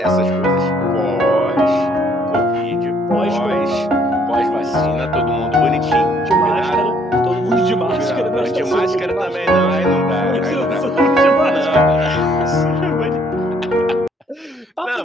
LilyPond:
<<
  \new Staff \with { instrumentName = "Felt piano" } { \time 3/4 \key ees \minor \tempo 4 = 77 ees''8 ces''4 des''8 ees''4 | f''4. des''16 ees''16 f''16 ges''16 aes''8 | ees''8 f''8 ges''8 aes''8 bes''8 bes''8 | fis''8 f''8 dis''4. r8 |
des''8 bes'4 r8 ces''16 des''8. | ees''2 r8 bes'8 | }
  \new Staff \with { instrumentName = "Felt piano" } { \time 3/4 \key ees \minor ges,8 des8 bes,8 ees'8 des'8 ees'8 | bes,8 f8 aes8 f'8 des'8 f'8 | ees,8 bes,8 ees8 bes8 ges8 bes8 | b,8 fis8 dis'8 ais'8 fis'8 ais'8 |
ges,8 des8 bes8 ees'8 des'8 ees'8 | ees,8 bes,8 ees8 bes8 ges8 bes8 | }
>>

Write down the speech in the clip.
essas coisas pós-Covid, pós, pós-vacina, pós todo mundo bonitinho. De combinado? máscara. Todo mundo de máscara. Não, não de máscara de também máscara, não, aí não dá. Aí não dá. De Não.